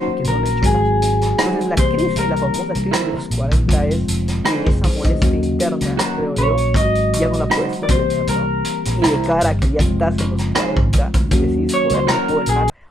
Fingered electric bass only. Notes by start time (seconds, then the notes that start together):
0.07 muted fingered electric bass stroke
0.25 A#1
0.63 G#1
1.78 C2
2.16 C2
2.75 C2
3.13 muted fingered electric bass stroke
3.31 A#1
3.69 F1
4.08 F1
4.67 F#1
5.05 D2
5.22 D#2
5.81 C#2
6.19 muted fingered electric bass stroke
6.37 A#1
6.75 G#1
7.13 A#1
7.89 C2
8.28 C2
8.86 A#1
9.05 C2
9.42 G1
9.79 F1
10.18 F#1
10.77 G#1
11.14 D2
11.32 D#2
11.91 C#2
12.29 muted fingered electric bass stroke
12.47 A#1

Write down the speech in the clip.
que no le he hecho caso. Entonces la crisis, la famosa crisis de los 40 es que esa molestia interna, creo yo, ya no la puedes contener, ¿no? Y de cara a que ya estás en los 40, decís, joder, no puedo dejar